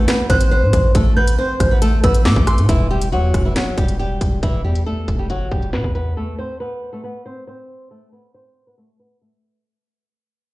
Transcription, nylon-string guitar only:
0.08 0.26 B3 medium
0.08 0.25 B4 medium
0.30 0.47 C4 medium
0.30 0.47 C5 loud
0.51 0.93 C4 medium
0.51 0.92 C5 loud
0.95 1.12 A3 medium
0.95 1.12 A4 medium
1.17 1.34 B3 medium
1.17 1.34 B4 medium
1.39 1.70 C4 medium
1.39 1.69 C5 medium
1.71 1.80 B3 medium
1.71 1.80 B4 medium
1.82 1.99 A3 medium
1.82 1.99 A4 medium
2.04 2.21 B3 medium
2.04 2.21 B4 medium
2.25 2.67 A3 medium
2.25 2.66 A4 medium
2.69 2.86 E3 medium
2.69 2.86 E4 medium
2.91 3.08 G3 medium
2.91 3.08 G4 medium
3.12 3.43 F#3 medium
3.12 3.43 F#4 medium
3.45 3.54 E3 medium
3.45 3.54 E4 medium
3.56 3.73 F#3 medium
3.56 3.73 F#4 medium
3.78 3.95 G3 medium
3.78 3.95 G4 medium
3.99 4.41 G3 medium
3.99 4.40 G4 medium
4.43 4.60 E3 medium
4.43 4.60 E4 loud
4.65 4.82 G3 medium
4.65 4.82 G4 medium
4.86 5.17 A3 medium
4.86 5.17 A4 medium
5.19 5.28 G3 medium
5.19 5.27 G4 medium
5.30 5.47 F#3 medium
5.30 5.47 F#4 medium
5.52 5.69 G3 medium
5.52 5.69 G4 medium
5.73 5.91 B3 medium
5.73 5.90 B4 medium
5.95 6.13 B3 medium
5.95 6.12 B4 medium
6.17 6.34 A3 medium
6.17 6.34 A4 medium
6.39 6.56 C4 medium
6.39 6.56 C5 medium
6.60 6.91 B3 medium
6.60 6.91 B4 medium
6.93 7.02 A3 medium
6.93 7.01 A4 medium
7.04 7.21 B3 medium
7.04 7.21 B4 medium
7.26 7.43 C4 medium
7.26 7.43 C5 medium
7.47 7.89 C4 medium
7.47 7.88 C5 medium
7.91 8.08 A3 medium
7.91 8.08 A4 medium
8.12 8.30 B3 medium
8.12 8.29 B4 medium
8.34 8.65 C4 medium
8.34 8.65 C5 medium
8.67 8.76 B3 medium
8.67 8.75 B4 medium
8.78 8.95 A3 medium
8.78 8.95 A4 medium
9.00 9.17 B3 medium
9.00 9.17 B4 medium
9.21 9.63 A3 medium
9.21 9.62 A4 medium

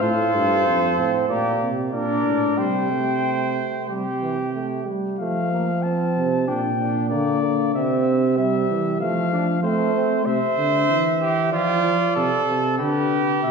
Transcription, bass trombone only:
0.03 0.36 A2 medium
0.34 0.67 G2 medium
0.66 0.97 F2 medium
0.97 1.28 A2 medium
1.29 1.60 A#2 medium
1.61 1.92 C3 medium
1.93 2.24 A#2 medium
2.25 2.57 A2 medium
2.58 3.58 C3 medium
3.89 4.83 C3 soft
5.20 6.12 F3 medium
6.17 6.47 C3 medium
6.49 7.14 A#2 medium
7.12 7.75 D3 medium
7.75 8.68 C3 medium
8.70 9.00 E3 medium
9.01 9.62 F3 medium
9.63 10.24 A3 medium
10.26 10.40 C3 medium
10.57 10.88 D3 medium
10.88 11.50 E3 medium
11.52 11.83 F3 medium
11.84 11.98 F3 medium
12.16 12.30 C3 medium
12.47 12.81 C3 medium
12.79 13.20 D3 medium
13.43 13.50 B2 medium

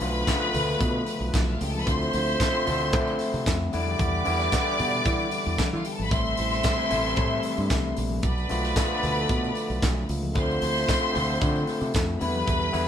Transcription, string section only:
0.00 1.25 B4 medium
0.00 1.25 B5 loud
1.34 1.43 D4 medium
1.34 1.42 D5 medium
1.42 1.51 E4 medium
1.42 1.51 E5 medium
1.52 1.61 F4 medium
1.52 1.61 F5 medium
1.61 1.70 G4 medium
1.61 1.70 G5 medium
1.71 1.79 A4 medium
1.71 1.79 A5 medium
1.79 1.87 B4 loud
1.79 1.87 B5 loud
1.88 3.44 C5 medium
1.88 3.44 C6 loud
3.74 5.67 D5 loud
3.74 5.67 D6 loud
5.76 5.85 F4 medium
5.76 5.85 F5 medium
5.85 5.94 G4 medium
5.85 5.94 G5 medium
5.94 6.03 A4 medium
5.94 6.02 A5 medium
6.03 6.12 B4 medium
6.03 6.12 B5 loud
6.12 7.94 C5 medium
6.12 7.94 C6 loud
8.23 10.05 B4 loud
8.23 10.05 B5 loud
10.35 11.91 C5 loud
10.35 11.91 C6 loud
12.21 12.87 B4 loud
12.21 12.87 B5 loud

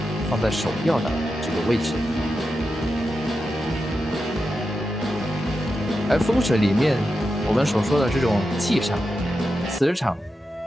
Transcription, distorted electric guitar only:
0.00 0.18 G#2 medium
0.00 0.20 D#3 medium
0.00 0.22 G#3 medium
0.00 0.65 D#4 medium
0.19 0.43 G#2 medium
0.19 0.41 D#3 medium
0.23 0.39 G#3 medium
0.40 0.63 D#3 medium
0.40 0.65 G#3 medium
0.44 0.60 G#2 medium
0.61 1.05 G#2 medium
0.61 0.87 D#3 medium
0.66 0.82 G#3 medium
0.83 1.04 G#3 medium
0.88 1.04 D#3 medium
1.05 1.46 D#3 loud
1.05 1.30 A#3 loud
1.11 1.25 D#4 loud
1.25 1.51 D#4 medium
1.31 1.49 A#3 medium
1.47 1.74 D#3 medium
1.47 1.72 A#3 medium
1.51 1.70 D#4 medium
1.71 1.94 A#3 medium
1.71 1.97 D#4 medium
1.75 1.91 D#3 medium
1.92 2.18 D#3 medium
1.92 2.15 A#3 medium
1.98 2.14 D#4 medium
2.15 2.38 A#3 medium
2.15 2.40 D#4 medium
2.19 2.35 D#3 medium
2.36 2.80 D#3 medium
2.36 2.63 A#3 medium
2.41 2.59 D#4 medium
2.59 2.85 D#4 medium
2.64 2.82 A#3 medium
2.81 3.24 D#3 loud
2.81 3.07 A#3 loud
2.86 3.03 D#4 loud
3.04 3.30 D#4 medium
3.08 3.26 A#3 medium
3.25 3.51 D#3 medium
3.25 3.48 A#3 medium
3.30 3.46 D#4 medium
3.47 3.70 A#3 medium
3.47 3.73 D#4 medium
3.52 3.67 D#3 medium
3.68 3.93 D#3 medium
3.68 3.92 A#3 medium
3.73 3.90 D#4 medium
3.90 4.13 A#3 medium
3.90 4.16 D#4 medium
3.94 4.10 D#3 medium
4.11 4.33 D#3 medium
4.11 4.33 A#3 medium
4.16 7.66 D#4 medium
4.33 4.56 D#3 medium
4.33 4.59 G#3 medium
4.38 4.54 G#2 medium
4.55 5.00 G#2 loud
4.55 4.82 D#3 loud
4.60 4.79 G#3 loud
4.79 5.04 G#3 medium
4.84 5.02 D#3 medium
5.00 5.25 G#2 medium
5.00 5.23 D#3 medium
5.00 5.21 G#3 medium
5.21 5.45 D#3 medium
5.21 5.47 G#3 medium
5.26 5.42 G#2 medium
5.43 5.70 G#2 medium
5.43 5.68 D#3 medium
5.48 5.65 G#3 medium
5.66 5.90 D#3 medium
5.66 5.93 G#3 medium
5.71 5.87 G#2 medium
5.89 6.31 G#2 medium
5.89 6.15 D#3 medium
5.94 6.09 G#3 medium
6.10 6.37 G#3 medium
6.16 6.34 D#3 medium
6.32 6.76 G#2 loud
6.32 6.59 D#3 loud
6.38 6.55 G#3 loud
6.56 6.82 G#3 medium
6.60 6.79 D#3 medium
6.78 7.04 G#2 medium
6.78 7.01 D#3 medium
6.83 6.98 G#3 medium
7.00 7.22 D#3 medium
7.00 7.24 G#3 loud
7.05 7.19 G#2 medium
7.20 7.45 G#2 medium
7.20 7.42 D#3 medium
7.25 7.40 G#3 medium
7.41 7.65 D#3 medium
7.41 7.67 G#3 medium
7.46 7.63 G#2 medium
7.64 8.06 G#2 medium
7.64 7.90 D#3 medium
7.68 7.85 G#3 medium
7.86 8.07 G#3 medium
7.91 8.09 D#3 medium
8.07 8.72 F2 loud
8.07 8.73 F3 loud
8.74 9.16 G#2 medium
8.74 9.17 G#3 loud
9.19 9.61 F2 loud
9.19 9.61 F3 medium
9.63 9.79 C3 loud
9.63 9.79 C4 loud

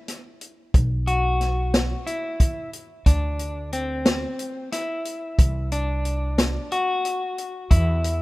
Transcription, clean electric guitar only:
0.00 1.16 E4 medium
1.07 2.10 F#4 loud
2.07 2.69 E4 medium
3.06 3.73 D4 medium
3.73 4.69 C4 medium
4.72 5.72 E4 medium
5.72 6.75 D4 medium
6.72 7.74 F#4 loud
7.71 8.21 E4 loud

